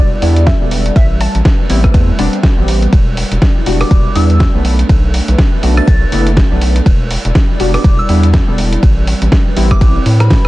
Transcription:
Already playing: E1 G3 B3 D4 E4 F#4 D5
0.22 E2 G3 B3 D4 E4, open hi-hat
0.36 closed hi-hat
0.47 E5, kick, snare, closed hi-hat, ride
0.61 E1 G3 B3 D4 A4
0.71 open hi-hat
0.86 closed hi-hat
0.96 A1 A3 B4 E5, kick, closed hi-hat, ride
1.20 A5, open hi-hat
1.35 A1, closed hi-hat
1.45 kick, snare, closed hi-hat, ride
1.69 A1 G3 B3 C4 E4, open hi-hat
1.84 G3 C4 E4, kick, cross-stick, closed hi-hat
1.94 E2, kick, closed hi-hat, ride
2.19 E1 G3 B3 C4 D4, open hi-hat
2.33 closed hi-hat
2.43 kick, snare, closed hi-hat, ride
2.58 A1 G3 B3 C4 G4
2.68 open hi-hat
2.82 closed hi-hat
2.93 E1 E4 D5, kick, closed hi-hat, ride
3.17 open hi-hat
3.31 E1, closed hi-hat
3.42 kick, snare, closed hi-hat, ride
3.66 E1 G3 B3 D4 F#4, open hi-hat
3.80 G3 B3 D4 F#4 D6, cross-stick, open hi-hat
3.91 E1, kick, closed hi-hat, ride
4.15 E2 G3 B3 D4 E4 E6, open hi-hat
4.30 closed hi-hat
4.40 kick, snare, closed hi-hat, ride
4.54 B1 A3 B3 D4 B4
4.64 A3 D4 B4, open hi-hat
4.79 closed hi-hat
4.89 B1, kick, closed hi-hat, ride
5.14 open hi-hat
5.28 B1, closed hi-hat
5.38 kick, snare, closed hi-hat, ride
5.63 B1 A3 B3 D4 F#4, open hi-hat
5.77 A3 B3 D4 F#4 A6, cross-stick, closed hi-hat
5.88 B1, kick, closed hi-hat, ride
6.12 F#1 A3 B3 D4 E4, open hi-hat
6.27 closed hi-hat
6.37 kick, snare, closed hi-hat, ride
6.51 B1 A3 B3 D4 B4
6.61 open hi-hat
6.76 closed hi-hat
6.86 E1 G3 E4 D5, kick, closed hi-hat, ride
7.11 open hi-hat
7.25 E1, closed hi-hat
7.35 kick, snare, closed hi-hat, ride
7.60 E1 G3 B3 D4 F#4, open hi-hat
7.74 G3 B3 D4 F#4 D6, cross-stick, open hi-hat
7.84 E1, kick, closed hi-hat, ride
7.99 E6
8.09 E2 G3 B3 D4 E4 E6, open hi-hat
8.23 closed hi-hat
8.34 kick, snare, closed hi-hat, ride
8.48 E1 G3 B3 D4 A4
8.58 open hi-hat
8.73 closed hi-hat
8.83 A1 C4 B4, kick, closed hi-hat, ride
9.07 open hi-hat
9.22 A1, closed hi-hat
9.32 kick, snare, closed hi-hat, ride
9.56 A1 G3 B3 C4 E4, open hi-hat
9.71 G3 B3 E4 D6, kick, cross-stick, closed hi-hat
9.81 A1, kick, closed hi-hat, ride
10.06 A2, open hi-hat
10.20 B5, cross-stick, closed hi-hat
10.30 kick, snare, open hi-hat, ride
10.45 A1, cross-stick

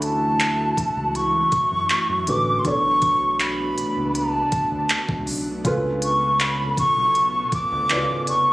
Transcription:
Already playing: D2 E3 A3 C#4 D4 E4 F#4 E5
0.02 A5, closed hi-hat
0.40 clap, closed hi-hat
0.77 C#2, kick, closed hi-hat
0.97 C#2
1.15 C#6, closed hi-hat
1.52 F#2, kick, closed hi-hat
1.72 F#2
1.89 clap, closed hi-hat
2.09 F#2
2.27 A1 D3 A3 C#4 F#4 B4 D6, closed hi-hat
2.59 C6
2.65 B1 B2 A3 B3 D4 A4 C#5 C#6, kick, closed hi-hat
3.02 kick, closed hi-hat
3.40 B5, clap, closed hi-hat
3.78 C#2, closed hi-hat
3.97 C#2
4.15 A5, closed hi-hat
4.52 D2, kick, closed hi-hat
4.72 D2
4.89 clap, closed hi-hat
5.09 C#2, kick
5.27 B1, open hi-hat
5.64 C#2 C#3 B3 C#4 F4 A4 B4, kick, closed hi-hat
6.02 C#6, closed hi-hat
6.40 B5, clap, closed hi-hat
6.77 B1 C#6, kick, closed hi-hat
6.97 B1
7.15 closed hi-hat
7.52 D2 D6, kick, closed hi-hat
7.72 D2
7.89 C#2 C#3 C#4 E4 B4 D5, clap, closed hi-hat
7.97 F4
8.09 G#1
8.27 F1 C#6, closed hi-hat

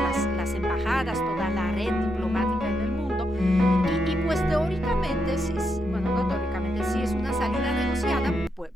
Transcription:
Already playing: C#2 C#4
0.14 C#2 G#3 C#4
0.63 G#4
0.88 E3
1.12 B3
1.37 C#2 G#3 C#4
1.86 A3 F#4
2.11 A3
2.36 B3
2.60 C#2 G#3 C#4
3.10 G#4
3.34 F#3
3.60 B3
3.83 C#2 E3 C#4
4.33 D#3 F#4
4.58 D#3
4.83 B3
5.07 C#2 E3 C#4
5.57 G#4
5.81 F#3
6.06 B3
6.30 C#2 G#3 C#4
6.80 A3 F#4
7.05 G#3
7.29 B3
7.54 C#2 B3 C#4
8.03 C#4 G#4
8.27 E3

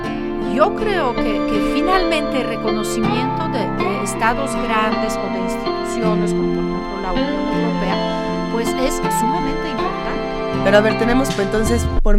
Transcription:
Already playing: F4
0.03 D3 A3 C4 F4 A4 C5 D5 D6
0.41 A3 F4 A4
0.45 C4
0.77 D3 A3 C4 F4 A4
1.15 A3 D4
1.52 D3 A3 C4
1.57 A4
1.91 A3 E4
2.29 D3
2.65 A3 F4
3.02 C3 E3 G3 A#3 C4 E4 A4 E5 C6
3.40 G3
3.77 G3 A#3 C4 E4 G4 A#4
4.15 E4
4.52 C3 G3 A#3 C4
4.57 A#4
4.90 G4 E5
5.28 A#3
5.66 F4 G4
6.02 F3 A3 C4 F4 A4 A5
6.07 A4
6.41 C4
6.78 F3
7.15 C4 D4
7.52 F3 A3 C4
7.57 A4
7.74 C4
7.90 C4 E4
8.28 F3
8.65 C4 F4
9.03 E3 G3 C4 E4 A4 E5 G5
9.40 C4 E4 A4
9.77 E3 G3 C4 E4 G4 A4
10.16 C4
10.52 C3 G3 C4
10.57 A4
10.90 C4 G4
11.29 snare
11.65 C4 F4, mid tom
11.84 floor tom

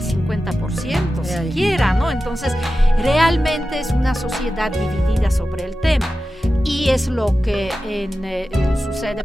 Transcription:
Already playing: E3 F#3 G#3 A#3 D#4 F#4 D#5
0.09 F#1, closed hi-hat
0.51 G#1, closed hi-hat
0.78 cross-stick
0.93 C2 E3 B3 D4, clap, closed hi-hat
1.36 closed hi-hat
1.77 B1 F#3 D#4 A#4 F#5, kick, closed hi-hat
2.21 closed hi-hat
2.44 D#2 B4 G#5
2.63 clap, closed hi-hat
3.04 A#1 A#3 C#4 D#4 A#4 F#5, closed hi-hat
3.30 kick
3.46 A#4 F#5, closed hi-hat
3.89 C#2, kick, closed hi-hat
4.16 cross-stick
4.33 clap, closed hi-hat
4.73 D2 F#4 C#5, closed hi-hat
4.99 kick
5.16 D#2, kick, closed hi-hat
5.59 closed hi-hat
5.83 E2, kick
6.01 clap, closed hi-hat
6.43 D#2 F#3 A#3 C#4, kick, closed hi-hat
6.85 D#2, closed hi-hat
7.27 B1, kick, closed hi-hat
7.54 cross-stick
7.71 clap, closed hi-hat
8.12 closed hi-hat
8.53 C#2 C#3 B3 C#4 G#4 E5, kick, closed hi-hat
8.97 closed hi-hat

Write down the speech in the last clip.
50% siquiera, ¿no? Entonces, realmente es una sociedad dividida sobre el tema. Y es lo que en, sucede,